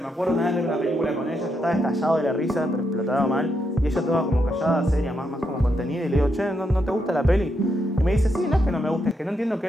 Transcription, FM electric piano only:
0.27 1.73 A#3 medium
0.27 1.58 G4 medium
0.31 1.74 D#4 medium
0.31 1.75 F4 medium
0.31 0.68 G#4 medium
0.67 0.85 D5 soft
0.67 0.84 F5 medium
0.86 1.03 C5 medium
0.86 1.03 D#5 medium
1.04 1.38 A#4 medium
1.04 1.38 D5 medium
1.40 1.58 G#4 medium
1.40 1.57 C5 medium
1.59 1.93 G4 soft
1.59 1.93 A#4 medium
1.73 3.18 G3 medium
1.73 3.19 A#3 medium
1.77 3.20 C4 medium
1.77 3.21 F4 medium
1.81 3.22 A4 medium
3.19 4.64 G#3 medium
3.19 4.65 B3 medium
3.19 4.66 C#4 medium
3.26 4.67 F#4 medium
3.26 3.31 A4 medium
3.34 4.72 A#4 medium
4.66 6.11 F3 medium
4.66 6.12 C4 medium
4.66 6.13 D4 medium
4.72 6.14 D#4 medium
4.72 6.15 A#4 medium
6.12 7.58 A#3 medium
6.12 7.57 G4 medium
6.16 7.59 D#4 medium
6.16 7.60 F4 medium
6.20 7.61 G#4 medium
7.58 9.03 G3 medium
7.58 7.67 A3 medium
7.63 9.05 C4 medium
7.63 9.06 F4 medium
7.67 9.08 A#3 medium
7.67 9.07 A4 medium
9.05 9.11 G#3 medium
9.05 9.11 B3 medium

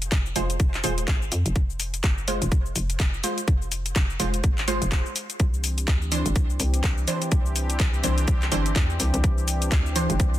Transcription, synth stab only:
0.36 0.46 G#3 medium
0.36 0.46 F4 medium
0.36 0.46 C5 medium
0.84 0.94 G#3 loud
0.84 0.94 F4 medium
0.84 0.94 C5 loud
2.28 2.43 G#3 medium
2.28 2.43 F4 medium
2.28 2.43 C5 loud
3.24 3.39 G#3 medium
3.24 3.39 F4 medium
3.24 3.39 C5 medium
4.20 4.30 G#3 medium
4.20 4.30 F4 medium
4.20 4.30 C5 medium
4.68 4.78 G#3 medium
4.68 4.78 F4 medium
4.68 4.78 C5 loud
4.92 5.02 G#3 medium
4.92 5.02 F4 medium
4.92 5.02 C5 medium
6.12 6.27 E3 medium
6.12 6.27 D4 medium
6.12 6.27 C5 loud
7.08 7.23 E3 medium
7.08 7.23 D4 medium
7.08 7.23 C5 medium
8.04 8.14 E3 medium
8.04 8.14 D4 medium
8.04 8.14 C5 loud
8.52 8.62 E3 loud
8.52 8.62 D4 medium
8.52 8.62 C5 loud
9.96 10.11 E3 medium
9.96 10.11 D4 medium
9.96 10.11 C5 loud

